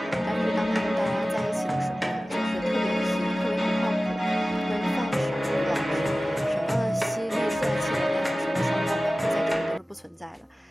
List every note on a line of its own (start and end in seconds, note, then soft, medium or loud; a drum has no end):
0.00 0.11 E3 medium
0.00 0.11 G#3 medium
0.00 0.10 C#4 medium
0.00 0.11 D#4 medium
0.00 cajon slap soft
0.11 1.33 D#2 loud
0.11 2.16 F#3 loud
0.11 2.16 A3 loud
0.11 2.16 C#4 loud
0.11 2.16 D#4 loud
0.11 0.40 C5 loud
0.11 cajon bass loud
0.43 1.33 C#5 medium
0.43 cajon slap soft
0.64 cajon slap soft
0.76 cajon slap loud
1.05 cajon bass loud
1.27 cajon slap soft
1.37 1.55 D#5 medium
1.37 cajon bass medium
1.56 1.66 F#5 medium
1.56 cajon slap soft
1.68 1.93 C#2 medium
1.68 2.15 F#5 medium
1.68 cajon bass loud
1.88 cajon slap soft
2.02 cajon slap loud
2.20 cajon slap soft
2.29 2.59 F#3 medium
2.29 2.60 A3 medium
2.29 2.60 C#4 medium
2.29 2.60 D#4 medium
2.29 cajon slap soft
2.51 cajon slap soft
2.62 3.50 F#3 loud
2.62 3.50 A3 medium
2.62 3.50 C#4 medium
2.62 3.51 D#4 loud
2.62 2.90 C5 loud
2.96 3.84 C#5 medium
3.56 4.15 F#3 medium
3.56 4.15 A3 loud
3.56 4.15 C#4 medium
3.56 4.15 D#4 loud
3.87 4.04 D#5 medium
4.06 4.17 F#5 medium
4.17 4.76 F#3 loud
4.17 4.76 A3 medium
4.17 4.77 C#4 medium
4.17 4.77 D#4 loud
4.17 4.65 F#5 medium
4.81 5.10 F#3 medium
4.81 5.10 A3 medium
4.81 5.10 C#4 medium
4.81 5.11 D#4 medium
5.10 6.34 C#2 loud
5.10 7.16 D#3 loud
5.10 7.15 E3 loud
5.10 7.16 G#3 loud
5.10 7.16 C#4 loud
5.10 5.40 C5 loud
5.10 cajon bass loud
5.10 shaker medium
5.44 6.33 C#5 medium
5.44 cajon slap soft
5.44 shaker soft
5.64 cajon slap soft
5.75 cajon slap loud
5.75 shaker medium
6.06 cajon bass loud
6.06 shaker medium
6.26 cajon slap soft
6.37 6.55 D#5 medium
6.37 cajon bass medium
6.37 shaker medium
6.56 6.67 E5 medium
6.56 cajon slap soft
6.68 6.93 B1 medium
6.68 7.15 E5 medium
6.68 cajon bass loud
6.68 shaker medium
6.88 cajon slap soft
6.99 cajon slap loud
6.99 shaker medium
7.20 cajon slap soft
7.29 7.60 E3 medium
7.29 7.60 G#3 medium
7.29 7.60 C#4 medium
7.29 7.60 D#4 medium
7.29 cajon slap soft
7.29 shaker medium
7.50 cajon slap soft
7.50 shaker medium
7.61 7.87 C#2 loud
7.61 8.50 E3 loud
7.61 8.50 G#3 medium
7.61 8.51 C#4 medium
7.61 8.51 D#4 loud
7.61 7.90 C5 loud
7.61 cajon bass loud
7.61 shaker medium
7.93 8.83 C#5 medium
7.93 cajon bass loud
7.93 shaker soft
8.14 cajon slap soft
8.25 cajon slap loud
8.25 shaker medium
8.46 cajon slap soft
8.55 8.80 B1 medium
8.55 9.14 E3 loud
8.55 9.14 G#3 loud
8.55 9.14 C#4 medium
8.55 9.15 D#4 loud
8.55 cajon bass loud
8.55 shaker medium
8.76 cajon slap soft
8.87 9.05 D#5 medium
8.87 cajon slap soft
8.87 shaker medium
9.05 9.17 E5 medium
9.05 cajon slap soft
9.19 9.78 D#3 loud
9.19 9.78 E3 loud
9.19 9.78 G#3 medium
9.19 9.78 C#4 medium
9.19 9.66 E5 medium
9.19 cajon bass loud
9.19 shaker medium
9.38 cajon slap soft
9.49 cajon slap loud
9.49 shaker medium
9.70 cajon slap soft